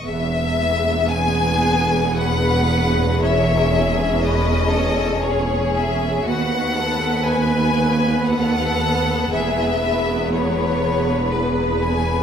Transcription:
<<
  \new Staff \with { instrumentName = "Violin section" } { \time 3/4 \key e \major \tempo 4 = 59 e''4 gis''4 fis''4 | e''4 dis''4 cis''8 e''8 | fis''4 gis''4 fis''4 | e''4 cis''4 b'8 gis''8 | }
  \new Staff \with { instrumentName = "Violin section" } { \time 3/4 \key e \major r4 gis'4 b'4 | cis''8 gis'8 b'8 a'8 gis'4 | fis'8 a'8 b'4 a'4 | gis'8 b'2~ b'8 | }
  \new Staff \with { instrumentName = "Viola section" } { \time 3/4 \key e \major << { gis'2.~ | gis'2. | b'2. | gis'2. | } \\ { b2. | cis'2. | b2.~ | b2. | } >> }
  \new Staff \with { instrumentName = "Cello section" } { \clef bass \time 3/4 \key e \major e,2.~ | e,2. | dis,2. | e,2. | }
  \new Staff \with { instrumentName = "Double bass section" } { \clef bass \time 3/4 \key e \major e,,2.~ | e,,2. | dis,2. | e,,2. | }
>>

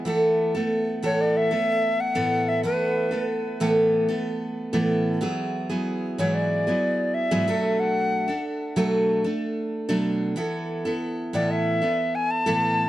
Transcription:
<<
  \new Staff \with { instrumentName = "Recorder" } { \time 4/4 \key b \dorian \tempo 4 = 93 r4. cis''16 d''16 e''4 fis''8. e''16 | b'4 r2. | r4. cis''16 d''4~ d''16 e''4 | fis''4 r2. |
r4. d''16 e''4 gis''16 a''4 | }
  \new Staff \with { instrumentName = "Steel-string acoustic guitar" } { \time 4/4 \key b \dorian <e a b a'>8. <a b a'>8. <a, e a b a'>8. <a b a'>4 <a, e a b a'>8. | <e a b a'>8. <a b a'>8. <a, e a b a'>8. <a b a'>4 <a, e a b a'>8. | <fis b e' gis'>8. <fis b e' gis'>8. <gis, e fis b e' gis'>8. <fis b e' gis'>4 <gis, e fis b e' gis'>16 <b, fis a d' a'>8~ | <b, fis a d' a'>8. <a d' a'>8. <b, fis a d' a'>8. <a d' a'>4 <b, fis a d' a'>8. |
<e b e' a'>8. <b e' a'>8. <a, e b e' a'>8. <b e' a'>4 <a, e b e' a'>8. | }
>>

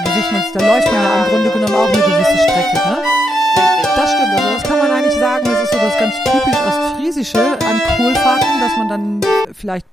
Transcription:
<<
  \new Staff \with { instrumentName = "Violin" } { \time 7/8 \key d \dorian \tempo 4 = 111 f''8 f''8 e''8 c''4. c''8 | d''8 e''8 fis''8 g''8 b''8 a''4 | g''8 g''8 f''8 d''4. d''8 | e''8 f''8 g''8 a''8 r4 d''8 |
e''8 f''8 g''8 a''8 r4 a'8 | }
  \new Staff \with { instrumentName = "Twelve-string acoustic guitar" } { \time 7/8 \key d \dorian e'4 d'8 e'4 r8 g'8 | d'4 c'8 d'4 r8 fis'8 | d'4 c'8 d'4 r8 f'8 | d'4 c'8 d'4 r8 f'8 |
e'4 d'8 e'4 r8 g'8 | }
>>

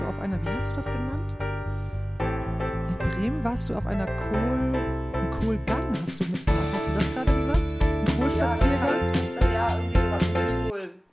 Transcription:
<<
  \new Staff \with { instrumentName = "Upright piano" } { \time 4/4 \key d \minor \tempo 4 = 112 << { r1 | r2. r16 <a' e''>16 <g' c''>16 <e' a'>16~ | <e' a'>16 r2. r8. | r1 |
r1 | } \\ { <d' g' bes'>8 r16 <d' g' bes'>8 r16 <d' g' bes'>8. r16 <d' g' bes'>4~ <d' g' bes'>16 r16 | <c' g' a'>8 r16 <c' g' a'>8 r16 <c' g' c''>8. r4. r16 | <c' e' a'>8 r16 <c' e' a'>8 r16 <c' e' a'>8. r16 <c' e' a'>8 r4 | <d' e' a'>8 <d' e' a'>8. r16 <d' e' a'>8. r16 <d' e' a'>8 r16 <d' e' a'>8 r16 |
<c' f' a'>8 <c' f' a'>8. r16 <c' f' a'>8. r16 <c' f' a'>8 r16 <c' f' a'>8 r16 | } >> }
  \new Staff \with { instrumentName = "Upright piano" } { \clef bass \time 4/4 \key d \minor <g, d>4 r2. | <a, e>4. r2 r8 | <c g>4. r2 r8 | a,4. r2 r8 |
c4. r2 r8 | }
  \new Staff \with { instrumentName = "Tonewheel organ" } { \time 4/4 \key d \minor r1 | r1 | r1 | <d a e'>1 |
<f c' a'>1 | }
  \new Staff \with { instrumentName = "Fingered electric bass" } { \clef bass \time 4/4 \key d \minor g,,8 g,,8 g,,8 g,,8 g,,8 g,,8 g,,8 g,,8 | a,,8 a,,8 a,,8 a,,8 a,,8 a,,8 a,,8 bes,,8 | c,8 c,8 c,8 c,8 c,8 c,8 r4 | d,8 r16 d,8 r16 d,8 d,8 d,8 d,8 e,8 |
f,8 r16 f,8 r16 f,8 f,8 f,8 f,8 bes,,8 | }
  \new DrumStaff \with { instrumentName = "Drums" } \drummode { \time 4/4 r4 r4 r4 r4 | r4 r4 r4 r4 | r4 r4 sn8 sn8 sn16 sn16 sn16 sn16 | <cymc bd>16 sn16 hh8 <hc hh sn>8 <hh bd>8 <hh bd>8 <hh bd>8 <hc hh sn>8 hh8 |
<hh bd>16 sn16 hh8 <hc hh sn>8 <hh bd>8 hh8 <hh bd>8 <hc hh sn>8 hh8 | }
>>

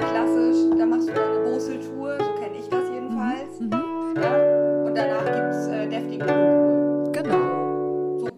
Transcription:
<<
  \new Staff \with { instrumentName = "Lute" } { \time 4/4 \key a \major \tempo 4 = 58 e'4 a'4 gis'8 fis'4 e'8 | d'8. cis'16 b4 d'4 fis'4 | }
  \new Staff \with { instrumentName = "Lute" } { \clef bass \time 4/4 \key a \major <a, e cis'>4 <a, e cis'>2. | <d fis b>4 <d fis>4 <d fis b>4 <d fis b>4 | }
>>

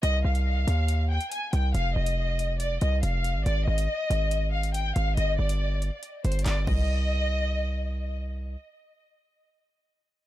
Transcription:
<<
  \new Staff \with { instrumentName = "Violin section" } { \time 4/4 \key c \minor \tempo 4 = 140 ees''8 f''2 g''8 aes''8 g''8 | f''8 ees''4. d''8 ees''8 f''4 | d''8 ees''2 f''8 g''8 f''8 | ees''8 d''4. r8 c''8 d''8 ees''8~ |
ees''2. r4 | r1 | }
  \new Staff \with { instrumentName = "808-style bass" } { \clef bass \time 4/4 \key c \minor c,8 c,4 ees,4~ ees,16 r8. c,8 | f,,8 f,,2 c,8 f,,8. aes,,16 | aes,,8 aes,,8 r8 aes,,2 aes,,8 | g,,8 g,,4~ g,,16 r8. g,,8 g,,8 c,8~ |
c,1 | r1 | }
  \new DrumStaff \with { instrumentName = "Drums" } \drummode { \time 4/4 hh8. hh16 r8 hh8 hh8. hh16 hh8 hh8 | hh8. hh16 r8 hh8 hh8 hh8 hh8 hh8 | hh8. hh16 r8 hh8 hh8. hh16 hh8 hh8 | hh8. hh16 r8 hh8 \tuplet 3/2 { hh16 r16 r16 hh16 hh16 hh16 } <hc hh>8 <cymc bd>8 |
r4 r4 r4 r4 | r4 r4 r4 r4 | }
>>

